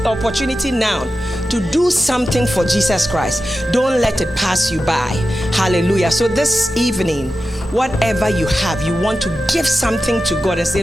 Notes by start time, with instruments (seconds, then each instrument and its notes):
Already playing: upright bass A1, double bass A2, ney A4
0.07 ney G4, darbuka ka
0.38 darbuka tek, frame drum
0.70 ney A4, darbuka ka
1.01 darbuka ka
1.32 darbuka tek, frame drum
1.64 darbuka ka
1.96 darbuka tek, frame drum
2.21 ney D5
2.26 upright bass A1, double bass A2, darbuka dum, frame drum
2.31 ney C5
2.58 darbuka tek, frame drum
2.90 ney D5, darbuka ka
3.21 darbuka tek, frame drum
3.53 ney C5, darbuka ka
3.84 ney D5, darbuka ka
4.15 ney C5, darbuka tek, frame drum
4.47 darbuka ka
4.71 ney C5
4.79 ney B4, darbuka tek, frame drum
5.10 upright bass A1, ney A4, darbuka dum, frame drum
5.42 darbuka tek, frame drum
6.05 darbuka tek, frame drum
6.36 darbuka ka
6.68 darbuka ka
6.99 darbuka tek, frame drum
7.30 darbuka tek
7.38 darbuka ka
7.45 darbuka tek
7.53 darbuka ka
7.61 darbuka tek, frame drum
7.70 darbuka ka
7.77 darbuka tek
7.85 ney D5, darbuka ka
7.92 upright bass A1, double bass A2, ney C5, darbuka dum, frame drum
8.24 darbuka tek, frame drum
8.55 ney D5, darbuka ka
8.86 darbuka tek, frame drum
9.18 ney C5, darbuka ka
9.27 ney D5
9.36 ney C5
9.50 darbuka ka
9.81 ney D5, darbuka tek, frame drum
10.13 darbuka ka
10.44 ney C5, darbuka tek, frame drum
10.75 upright bass A1, frame drum, darbuka dum